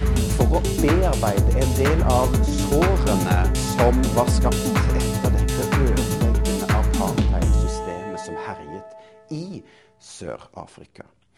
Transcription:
Already playing: E2 G3 C4 A4 E5
0.06 C3, shaker
0.16 A2, cross-stick, mid tom, open hi-hat
0.30 A1 A2, shaker
0.40 A3, kick, shaker
0.54 A2, cross-stick, snare, shaker
0.65 A2 G4, open hi-hat
0.78 A1 A2 E4, mid tom, shaker
0.89 A2 E4, kick, cross-stick, snare, clap, shaker
0.95 A5
1.02 C3, snare, shaker
1.13 A2, open hi-hat
1.26 A2, cross-stick, snare, shaker
1.37 A1 A2, kick, shaker
1.51 A2, shaker
1.61 E2 C3, cross-stick, open hi-hat
1.75 A2, shaker
1.85 D3, kick, snare, clap, shaker
1.99 C3, cross-stick, shaker
2.10 A2, open hi-hat
2.23 A1 A2, shaker
2.34 A3, kick, cross-stick, shaker
2.47 A2 D4, shaker
2.58 A2 D4, open hi-hat
2.72 A1 A2, cross-stick, shaker
2.82 A2, kick, snare, clap, shaker
2.96 C3, shaker
3.07 A2, cross-stick, mid tom, open hi-hat
3.20 A2, shaker
3.31 A2, kick, shaker
3.44 A2, cross-stick, shaker
3.55 C3, open hi-hat
3.68 A2, shaker
3.79 D3, kick, cross-stick, clap, shaker
3.93 C3, shaker
4.03 A2, mid tom, open hi-hat
4.17 A2, cross-stick, shaker
4.28 A3, kick, shaker
4.41 A2, shaker
4.52 A2, cross-stick, open hi-hat
4.65 A2, mid tom, shaker
4.76 A2, kick, clap, shaker
4.89 C3, cross-stick, shaker
5.00 A2, open hi-hat
5.14 A2, shaker
5.24 A2, kick, cross-stick, shaker
5.38 A2, shaker
5.48 C3, open hi-hat
5.62 A2, cross-stick, shaker
5.73 D3, kick, clap, shaker
5.86 C3, shaker
5.97 A2, cross-stick, mid tom, open hi-hat
6.11 A2, shaker
6.21 A3, kick, shaker
6.35 A2, cross-stick, shaker
6.45 G3, open hi-hat
6.59 A3, shaker
6.69 A#2, kick, cross-stick, clap, shaker
6.83 A2, shaker
6.94 A3, mid tom, open hi-hat
7.07 A2, cross-stick, shaker
7.18 A1 A2 G3 C4 A4, kick, snare
7.26 E5
7.33 A5
7.42 A1 A2, kick, crash

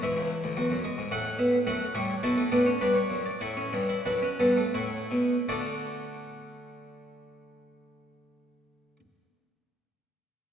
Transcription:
0.03 G#2 E3 E5
0.17 C#2
0.44 D2
0.57 E2 F#3
0.71 F#2
0.84 G#3
0.98 G#2
1.11 A2 A3 F#5
1.39 B3 E5
1.67 F#2 A3 F#4 F#5
1.95 A2 G3 C#5
2.23 B2 F#3 E4 A4
2.37 A3
2.52 A2 B3 D4
2.66 C#4
2.81 G2 D4 B4
2.95 C#5
3.10 F#2
3.26 D5
3.41 A2 E4 C#5
3.57 C#4
3.73 G2 D4
3.89 E4
4.06 F#2 D4 F#4 B4
4.22 C#4
4.40 G2 B3 A4
4.57 A3
4.74 A2 E4 C#5
5.11 B2
5.49 D3 A3 D4 F#4 A4 D5

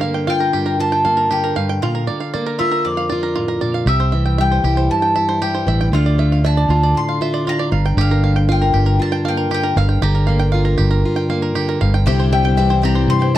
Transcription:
Already playing: G2 D3 D4 G4 A#4 F5 G5
0.01 A#3 F5
0.14 G5
0.27 F4 F5 G5
0.40 A#4
0.53 G2 G4
0.66 A#4
0.80 F4 A5
0.92 G5
1.05 A#3 F5
1.17 A#4
1.31 D3 G4 G5
1.44 A#4
1.56 G2 F5
1.69 G5
1.82 A#2 F4 F5
1.95 A#4
2.07 D3 D5
2.20 F5
2.34 A#3 D5
2.46 A#4
2.59 F4 E5
2.71 A#4
2.85 F2 D5
2.97 F5
3.10 F4 D5
3.23 A#4
3.36 A2 F4
3.48 A#4
3.61 A#2 D5
3.74 F5
3.86 C2 C3 G4 E5
4.00 C5
4.12 E3 E5
4.26 G5
4.38 G3 E5 G5
4.51 C5
4.64 C2 E4 G4
4.77 C5
4.90 G2 A5
5.02 G5
5.16 E4 E5
5.29 C5
5.42 G3 G4 G5
5.55 C5
5.67 A1 E3 E5
5.81 G5
5.92 D2 D3 A3 D4 F4 F5
6.06 D5
6.18 A3 E5
6.32 F5
6.44 D4 E5 A5
6.57 D5
6.69 D2 F4
6.83 D5
6.95 A2 C6
7.09 F5
7.21 F4 E5
7.34 D5
7.47 D4 F4 A#5
7.59 D5
7.71 G1 G2 F5
7.86 G5
7.97 G1 D3 G4 F5
8.11 A#4
8.24 A#3 F5
8.36 G5
8.49 F4 F5 G5
8.62 A#4
8.73 G1 G2 G4
8.86 A#4
8.99 F4 A5
9.12 G5
9.25 A#3 F5 G5
9.37 A#4
9.51 D3 G4 G5
9.63 A#4
9.76 G1 G2 F5
9.89 G5
10.02 G1 D3 G4 A#5
10.15 A#4
10.27 A#3 F5
10.39 G5
10.52 F4 F5
10.65 A#4
10.78 G1 G2 G4
10.91 A#4
11.05 F4
11.16 G5
11.30 A#3 F5
11.42 A#4
11.55 D3 G4
11.69 A#4
11.81 G1 G2 F5
11.94 G5
12.06 C2 C3 G3 C4 E4 G4
12.20 C5
12.33 G3 E5 G5
12.43 C4 E4 G4 G5
12.57 C3 E3 G3 C4 E4 G4 E5
12.69 C4 E4 G4 C5
12.82 G3 C4 E4 G4 A#5
12.95 C5
13.08 G2 C3 C6
13.19 C4 E4 G4 G5

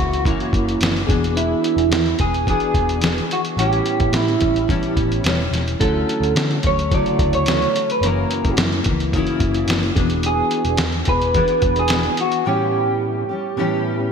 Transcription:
Already playing: C#2 F#2 C#3 E3 A#3 E4 F#4
0.13 closed hi-hat
0.24 F#2 C#3 E3 A#3 C#4 E4 F#4, kick, closed hi-hat
0.40 closed hi-hat
0.53 F#1, kick, closed hi-hat
0.69 closed hi-hat
0.81 F#1, snare, closed hi-hat
0.96 closed hi-hat
1.07 E1 B3 D4 F#4 G#4, kick, closed hi-hat
1.11 E3 B3
1.24 closed hi-hat
1.37 E4, closed hi-hat
1.64 closed hi-hat
1.77 E1, closed hi-hat
1.90 E2, snare, closed hi-hat
2.06 closed hi-hat
2.19 E1 B3 D4 G#4, kick, closed hi-hat
2.34 closed hi-hat
2.46 E3 B3 D4 F#4 G#4, kick, closed hi-hat
2.60 closed hi-hat
2.74 E1, kick, closed hi-hat
2.89 closed hi-hat
3.01 E3 B3 D4, snare, closed hi-hat
3.05 G#4
3.18 closed hi-hat
3.31 F#4, closed hi-hat
3.45 closed hi-hat
3.57 A1 A2 E3 G3 B3 C#4 E4 G4, closed hi-hat
3.73 closed hi-hat
3.86 closed hi-hat
4.00 A1, kick, closed hi-hat
4.12 A2 E4, snare, closed hi-hat
4.28 closed hi-hat
4.40 A1 C#4 E4, kick, closed hi-hat
4.44 G3
4.56 closed hi-hat
4.68 A2 E3 G3 B3 C#4 E4 G4, kick, closed hi-hat
4.83 closed hi-hat
4.96 A1, kick, closed hi-hat
5.12 closed hi-hat
5.23 E1 E3 G3 C#4, snare, closed hi-hat
5.28 E4
5.51 E1, snare, closed hi-hat
5.68 closed hi-hat
5.79 D2 D3 F#3 A3 C#4 E4 F#4 A4, kick, closed hi-hat
6.09 closed hi-hat
6.21 D2, closed hi-hat
6.35 D3, snare, closed hi-hat
6.51 closed hi-hat
6.63 D2 A3 C#4 C#5, kick, closed hi-hat
6.67 F#3
6.79 closed hi-hat
6.90 C#3 D3 F#3 A3 E4 F#4, kick, closed hi-hat
6.94 D5
7.06 closed hi-hat
7.19 D2, kick, closed hi-hat
7.33 C#5, closed hi-hat
7.46 D3 F#3 A3, snare, closed hi-hat
7.51 C#4
7.62 closed hi-hat
7.76 closed hi-hat
7.90 B4, closed hi-hat
8.01 F#1 F#2 C#3 E3 A#3 C#4 E4 F#4, closed hi-hat
8.07 A#4
8.31 closed hi-hat
8.44 F#1, kick, closed hi-hat
8.57 F#2, snare, closed hi-hat
8.72 closed hi-hat
8.84 C#2 A#3 E4, kick, closed hi-hat
8.89 E3
9.00 closed hi-hat
9.12 F#2 C#3 E3 A#3 C#4 E4 F#4, kick, closed hi-hat
9.17 E4
9.27 closed hi-hat
9.40 F#1, kick, closed hi-hat
9.54 closed hi-hat
9.67 F#1, snare, closed hi-hat
9.83 closed hi-hat
9.95 E1 B3 D4 F#4 G#4, kick, closed hi-hat
9.99 E3 B3
10.10 closed hi-hat
10.23 G#4, closed hi-hat
10.51 closed hi-hat
10.65 E1, closed hi-hat
10.77 E2, snare, closed hi-hat
10.92 closed hi-hat
11.05 E1 G#4 B4, kick, closed hi-hat
11.10 B3 D4
11.22 closed hi-hat
11.33 E3 B3 D4 F#4 G4 G#4, kick, closed hi-hat
11.43 G#4
11.48 closed hi-hat
11.62 E1, kick, closed hi-hat
11.76 G#4, closed hi-hat
11.88 E3 B3 D4, snare, closed hi-hat
11.93 G#4
12.03 closed hi-hat
12.17 F#4, closed hi-hat
12.32 closed hi-hat
12.45 A2 E3 G3 B3 C#4 E4 G4
13.29 G3 C#4 G4
13.56 A2 E3 G3 B3 C#4 E4 G4

